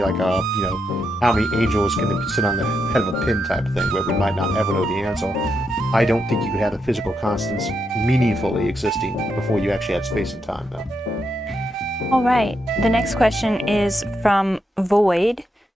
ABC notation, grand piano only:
X:1
M:3/4
L:1/8
Q:"Swing" 1/4=189
K:Fmix
V:1 name="Grand piano"
[C,F,B,EA] z4 [D,G,CFB] | z3 [D,G,CFB] z2 | [F,B,EAd] z3 [E,A,DGc]2- | [E,A,DGc] [E,A,DGc] z4 |
z [F,B,EAd] z [D,G,CFB] z [D,G,CFB] | z3 [E,A,DGc] z2 | z3 [D,G,CFB] z2 | [K:Cmix] z3 [E,A,DGc]2 [D,G,CFB] |
z3 [F,B,EAd]2 [D,G,CFA] | z3 [E,A,DGc]2 [E,A,DGc] | z3 [D,G,CFB] z2 | z3 [E,A,DGc] z2 |
z3 [D,G,CFB]2 [D,G,CFB] | z2 [C,F,B,EA]3 z | z [D,G,CFB] z4 |]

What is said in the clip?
like a, you know, how many angels can sit on the head of a pin type of thing, where we might not ever know the answer. I don't think you could have the physical constants meaningfully existing before you actually had space and time, though. All right. The next question is from Void.